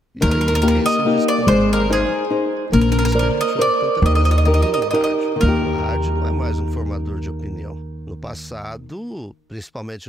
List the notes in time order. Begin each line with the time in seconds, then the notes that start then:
0.21 D#2 D#3 A#4
0.31 A#4
0.41 A#4
0.48 A#4
0.55 A#4
0.62 A#3 D#4 G4 A#4
0.68 A#4
0.86 D#5
1.05 A#3 D#4 G4
1.28 D5
1.47 G#1 G#3 C5
1.73 A#4
1.90 D#4 G#4 C5
2.30 D#4 G#4 C5
2.72 A#1 A#3 A#4
2.81 A#4
2.92 A#4
2.99 A#4
3.05 A#4
3.12 A#4 C5 D5
3.19 A#4
3.41 D#5
3.58 A#4 C5 D5
4.02 D#2 D#3
4.06 D#5
4.15 D#5
4.25 D#5
4.31 D#5
4.38 D#5
4.45 D#4 G4 A#4 D#5
4.54 D#5
4.62 D#5
4.74 D#5
4.82 D#5
4.91 D#4 G4 A#4 D#5
5.04 D#5
5.36 D#3 A#3
5.41 D#2 D#4 A#4
5.48 G4